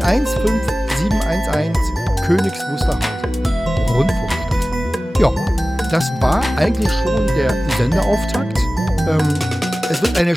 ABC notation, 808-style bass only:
X:1
M:4/4
L:1/16
Q:1/4=141
K:Ador
V:1 name="808-style bass" clef=bass
A,,,3 A,,,2 C,, A,,,4 A,,,4 A,,2 | B,,,2 B,, F,,4 z3 B,,,2 z2 B,,,2 | E,,,3 E,,,3 E,,,2 E,, E,,, E,,,3 E,, z2 | C,,2 E, C,,4 z3 C,,3 ^D,, C,,2 |
A,,,3 A,,,2 C,, A,,,4 A,,,4 A,,2 | B,,,2 B,, F,,6- F,, z4 B,,,2 |]